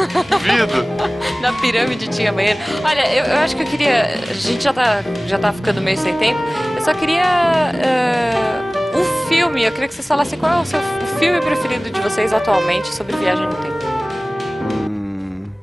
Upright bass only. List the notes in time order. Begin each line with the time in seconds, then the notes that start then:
0.09 G#1
0.38 A#1
0.68 C2
0.98 C#2
1.27 D#2
1.57 F2
1.86 C3
2.16 A#2
2.47 G#2
2.77 F2
3.06 D#2
3.37 C#2
3.66 C2
3.85 muted upright bass stroke
3.95 A#1
4.15 muted upright bass stroke
4.25 G#1
4.55 G1
4.74 muted upright bass stroke
4.85 A1
5.15 A#1
5.45 B1
5.75 C2
6.04 D2
6.34 D#2
6.44 C2
6.54 A#1
6.63 F2
6.94 D#2
7.24 D2
7.54 F2
7.83 D#2
8.13 C2
8.43 G1
8.74 A#1
9.03 A1
9.32 G1
9.63 D2
9.92 C2
10.22 D#2
10.52 G2
10.82 C3
10.93 A#2
11.02 G2
11.12 A#2
11.41 A2
11.71 G2
12.02 F2
12.32 D#2
12.61 D2
12.91 C2
13.21 A#1
13.50 G1
13.80 D2
14.10 C2
14.40 D#2
14.70 D2